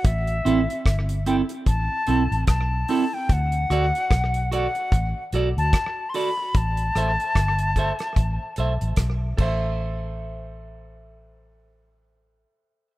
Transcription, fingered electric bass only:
X:1
M:4/4
L:1/16
Q:"Swing 16ths" 1/4=74
K:Ador
V:1 name="Fingered electric bass" clef=bass
A,,,2 A,,, z G,,,3 z A,,, z B,,, A,,, B,,,2 z2 | D,,2 D,, z B,,,3 z A,,, z B,,, D,, z4 | A,,,2 A,,, z G,,,3 z A,,, z B,,, A,,, B,,,2 A,,,2- | A,,,16 |]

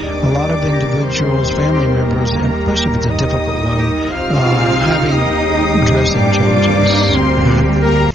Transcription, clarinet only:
X:1
M:6/8
L:1/8
Q:3/8=60
K:Eb
V:1 name="Clarinet"
d3 c3 | B3 e3 | f3 e2 z | d3 c z B |]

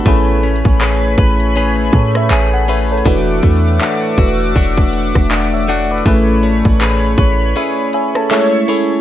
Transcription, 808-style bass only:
X:1
M:4/4
L:1/16
Q:"Swing 16ths" 1/4=80
K:A
V:1 name="808-style bass" clef=bass
A,,,3 A,,,3 A,,,4 A,,2 A,,,4 | E,,,2 E,,2 z2 E,,,2 E,,,3 E,,,4- E,,, | A,,,3 A,,,3 A,,,2 z8 |]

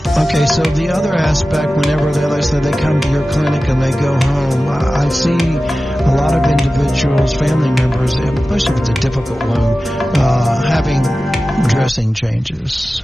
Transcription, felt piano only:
X:1
M:4/4
L:1/16
Q:1/4=101
K:Gm
V:1 name="Felt piano"
F, G, B, G, F, G, B, B, F, G, B, G, F, G, B, B, | F, G, B, G, F, G, B, B, F, G, B, G, F, G, B, B, | G, B, C B, G, B, C C G, B, C B, G, B, C C | G, B, C B, G, B, C C G, B, C B, G, B, C C |
F, G, B, G, F, G, B, B F, G, B, G, F, G, B, B |]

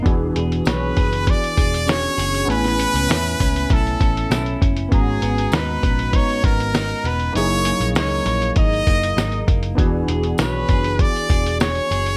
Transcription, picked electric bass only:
X:1
M:4/4
L:1/16
Q:1/4=99
K:Elyd
V:1 name="Picked electric bass" clef=bass
E,,,2 E,,,2 B,,,2 F,,,3 z E,,,4 F,,,2 | =A,,,3 C,, E,,2 C,,2 B,,,2 A,,,2 B,,,2 F,,,2 | G,,,2 G,,,2 D,,2 A,,,3 z G,,,4 E,,,2 | F,,,3 A,,, C,,2 A,,,2 G,,,2 F,,,2 G,,,2 F,,,2 |
E,,,2 E,,,2 B,,,2 F,,,3 z E,,,4 F,,,2 |]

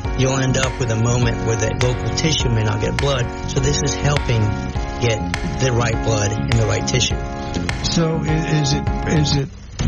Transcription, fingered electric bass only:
X:1
M:4/4
L:1/16
Q:1/4=102
K:F#
V:1 name="Fingered electric bass" clef=bass
F,,, z2 A,,, z F,,, z F,,, F,,2 z F,,, z2 E,,,2 | F,,, z2 A,,, z F,,, z F,,, F,,2 z F,,, F,,,2 ^B,,,2 | C,, z2 E,, z C,, z C,, C,2 z C,, z2 ^B,,,2 | C,, z2 E,, z C,, z C,, C,2 z C,, z2 E,,,2 |]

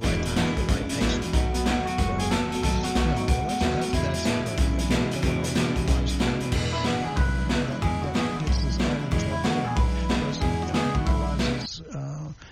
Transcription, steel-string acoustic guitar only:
X:1
M:4/4
L:1/8
Q:"Swing" 1/4=185
K:Emix
V:1 name="Steel-string acoustic guitar" clef=bass
[E,,B,,E,G,DE] [E,G,DE] [E,,B,,E,G,DE] [E,G,DE] [E,G,DE] [E,G,DE] [E,,B,,E,G,DE] [E,G,DE] | [B,,^D,A,B,F] [A,B,F] [B,,D,A,B,F] [A,B,F] [D,A,B,F] [A,B,F] [B,,D,A,B,F] [A,B,F] | [B,,^D,A,B,F] [A,B,F] [B,,D,A,B,F] [A,B,F] [D,A,B,F] [A,B,F] [B,,D,A,B,F] [A,B,F] | [E,,B,,E,G,DE] [E,G,DE] [E,,B,,E,G,DE] [E,G,DE] [E,G,DE] [E,G,DE] [E,,B,,E,G,DE] [E,G,DE] |
[E,,B,,E,G,DE] [E,G,DE] [E,,B,,E,G,DE] [E,G,DE] [E,G,DE] [E,G,DE] [E,,B,,E,G,DE] [E,G,DE] | [E,,B,,E,G,DE] [E,G,DE] [E,,B,,E,G,DE] [E,G,DE] [E,G,DE] [E,G,DE] [E,,B,,E,G,DE] [E,G,DE] | [E,,B,,E,G,DE] [E,G,DE] [E,,B,,E,G,DE] [E,G,DE] [E,G,DE] [E,G,DE] [E,,B,,E,G,DE] [E,G,DE] | [E,,B,,E,G,DE] [E,G,DE] [E,,B,,E,G,DE] [E,G,DE] [E,G,DE] [E,G,DE] [E,,B,,E,G,DE] [E,G,DE] |
[E,,B,,E,G,DE] [E,G,DE] [E,,B,,E,G,DE] [E,G,DE] [E,G,DE] [E,G,DE] [E,,B,,E,G,DE] [E,G,DE] |]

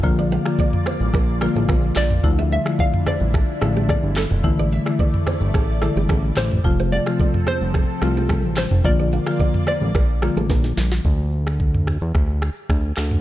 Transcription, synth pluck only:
X:1
M:4/4
L:1/8
Q:1/4=109
K:Bblyd
V:1 name="Synth pluck"
f2 z4 z d- | d e f d3 d A- | A3 z4 c- | c d2 c4 c |
d3 d4 z | z8 |]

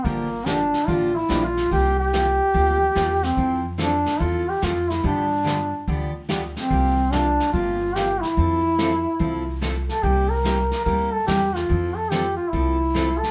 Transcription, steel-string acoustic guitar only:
X:1
M:4/4
L:1/8
Q:"Swing" 1/4=144
K:F
V:1 name="Steel-string acoustic guitar"
[D,F,B,DG] z [D,F,B,DG] z [D,F,B,DG] z [D,F,B,DG] z | [C,F,B,FG] z [C,F,B,FG] z [C,F,B,FG] z [C,F,B,FG] z | [F,CEA] z [F,CEA] z [F,CEA] z [F,CEA] z | [D,F,=B,DG] z [D,F,B,DG] z [D,F,B,DG] z [D,F,B,DG] z |
[C,F,B,FG] z [C,F,B,FG] z [C,F,B,FG] z [C,F,B,FG] z | [F,CEA] z [F,CEA] z [F,CEA] z [F,CEA] z | [C,G,B,EG] z [C,G,B,EG] z [C,G,B,EG] z [C,G,B,EG] z | [F,CEA] z [F,CEA] z [F,CEA] z [F,CEA] z |]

